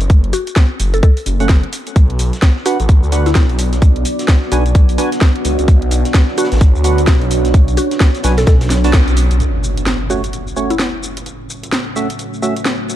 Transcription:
0.01 closed hi-hat, shaker
0.10 F#1, kick, closed hi-hat, shaker
0.24 closed hi-hat
0.33 F#4, open hi-hat, shaker
0.47 closed hi-hat, shaker
0.56 kick, snare, closed hi-hat, shaker
0.80 F#1, open hi-hat, shaker
0.94 A4, closed hi-hat, shaker
1.03 A4, kick, closed hi-hat, shaker
1.17 open hi-hat, shaker
1.26 F#1, open hi-hat, shaker
1.40 A3 C#4 F#4 F#5, closed hi-hat, shaker
1.49 F#1, kick, snare, closed hi-hat, shaker
1.63 closed hi-hat
1.73 open hi-hat, shaker
1.87 closed hi-hat, shaker
1.96 B1 B3 D4 F#4 D5, kick, closed hi-hat, shaker
2.10 closed hi-hat
2.19 B1, closed hi-hat, open hi-hat, shaker
2.33 snare, closed hi-hat, shaker
2.42 kick, snare, closed hi-hat, shaker
2.57 snare
2.66 D4 F#4 B4 F#5, closed hi-hat, open hi-hat, shaker
2.80 A1, closed hi-hat, shaker
2.89 kick, closed hi-hat, shaker
3.03 D2, shaker
3.12 D4 F#4 B4 F#5, closed hi-hat, open hi-hat, shaker
3.26 E4, snare, closed hi-hat, shaker
3.35 B1, kick, snare, closed hi-hat, open hi-hat, shaker
3.49 closed hi-hat
3.59 closed hi-hat, open hi-hat, shaker
3.72 snare, closed hi-hat, shaker
3.82 B1, kick, closed hi-hat, shaker
3.96 closed hi-hat
4.05 closed hi-hat, open hi-hat, shaker
4.19 snare, closed hi-hat, shaker
4.28 kick, snare, closed hi-hat, shaker
4.42 snare
4.52 B1 D4 F#4 B4 G#5, closed hi-hat, open hi-hat, shaker
4.66 closed hi-hat, shaker
4.75 B1, kick, closed hi-hat, shaker
4.89 open hi-hat, shaker
4.98 D4 F#4 B4 G#5, closed hi-hat, open hi-hat, shaker
5.12 snare, closed hi-hat, shaker
5.21 kick, snare, closed hi-hat, shaker
5.36 closed hi-hat
5.45 C#2, closed hi-hat, open hi-hat, shaker
5.59 C#2, closed hi-hat, shaker
5.68 B1 C#5, kick, closed hi-hat, shaker
5.82 closed hi-hat
5.91 B1, closed hi-hat, open hi-hat, shaker
6.05 snare, closed hi-hat, shaker
6.14 kick, snare, closed hi-hat, shaker
6.28 snare
6.38 D4 F#4 B4 F#5, closed hi-hat, open hi-hat, shaker
6.44 snare, closed hi-hat
6.52 A1, snare, closed hi-hat, shaker
6.56 snare, closed hi-hat
6.61 kick, closed hi-hat, shaker
6.75 D2, shaker
6.84 D4 F#4 B4 F#5, open hi-hat, shaker
6.98 closed hi-hat, shaker
7.07 B1, kick, snare, closed hi-hat, open hi-hat, shaker
7.22 closed hi-hat
7.31 closed hi-hat, open hi-hat, shaker
7.45 snare, closed hi-hat, shaker
7.54 B1, kick, closed hi-hat, shaker
7.68 closed hi-hat, shaker
7.77 F#4, closed hi-hat, open hi-hat, shaker
7.91 snare, closed hi-hat, shaker
8.00 kick, snare, closed hi-hat, shaker
8.14 snare, closed hi-hat, shaker
8.23 B1 D4 F#4 B4 G#5, snare, closed hi-hat, open hi-hat, shaker
8.37 A4, snare, closed hi-hat, shaker
8.47 B1 A4, kick, snare, closed hi-hat, shaker
8.61 snare, closed hi-hat, open hi-hat, shaker
8.70 B1, snare, closed hi-hat, open hi-hat, shaker
8.84 D4 F#4 B4 A5, snare, closed hi-hat, shaker
8.93 B1, kick, snare, closed hi-hat, shaker
9.08 closed hi-hat, shaker
9.16 closed hi-hat, open hi-hat, shaker
9.31 B1, closed hi-hat, shaker
9.40 A3 C#4 F#4 C#5, closed hi-hat, impact, shaker
9.64 closed hi-hat, shaker
9.77 snare, closed hi-hat, shaker
9.86 snare, closed hi-hat, shaker
10.00 snare
10.10 A3 C#4 F#4 C#5, shaker
10.24 closed hi-hat, shaker
10.33 closed hi-hat, shaker
10.48 shaker
10.56 A3 C#4 F#4 C#5, shaker
10.70 E4, closed hi-hat, shaker
10.79 snare, closed hi-hat, shaker
10.94 closed hi-hat
11.03 closed hi-hat, shaker
11.17 snare, closed hi-hat, shaker
11.26 closed hi-hat, shaker
11.50 closed hi-hat, shaker
11.63 snare, closed hi-hat, shaker
11.72 snare, closed hi-hat, shaker
11.87 snare
11.96 A3 C#4 F#4 E5, shaker
12.10 closed hi-hat, shaker
12.19 closed hi-hat, shaker
12.34 shaker
12.42 A3 C#4 F#4 E5, closed hi-hat, shaker
12.55 snare, closed hi-hat, shaker
12.65 snare, closed hi-hat, shaker
12.88 closed hi-hat, shaker

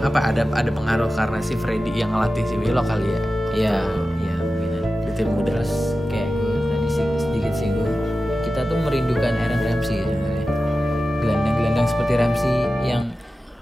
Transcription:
0.02 D2 D3 A3 F4 A4 D5
0.07 F4
0.47 A3 F4 D5
0.90 A3 F4 A4 D5 E5
1.35 A1
1.79 A3 F4 D5
2.22 A#1 A3 F4 D5
2.64 A1 A2 A3 E4 A4 C#5
3.08 A3 E4 C#5
3.52 A3 E4 C#5
3.96 E2
4.39 A3 E4 C#5
4.81 A1 A3 E4 E5
5.24 G1 G2 A#3 G4 A#4 D5
5.67 A#3 G4 D5
6.10 A#3 G4 A#4
6.55 D2
6.97 A#3 G4 E5
7.41 G1 A#3 G4 E5
7.83 A1 A2 A3 E4 A4 D5
8.28 A3 E4 D5
8.72 A3 E4 E5
9.16 A1 A2 A3 E4 C#5
9.59 A3 E4 C#5
10.04 C#2 A3 E4 C#5
10.46 D2 D3 A3 F4 A4 D5 F5
10.91 A3 F4 D5
11.33 A3 F4 D5 G5
11.77 A1 A5
12.20 A3 F4 D5 G5
12.64 C2 A3 F4 A4 F5

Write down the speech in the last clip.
apa ada ada pengaruh karena si Freddy yang ngelatih si Willock kali ya? iya iya mungkin ya. di tim muda. Terus kayak gue tadi sedikit singgung, kita tuh merindukan Aaron Ramsey sebenarnya. Gelandang-gelandang seperti Ramsey yang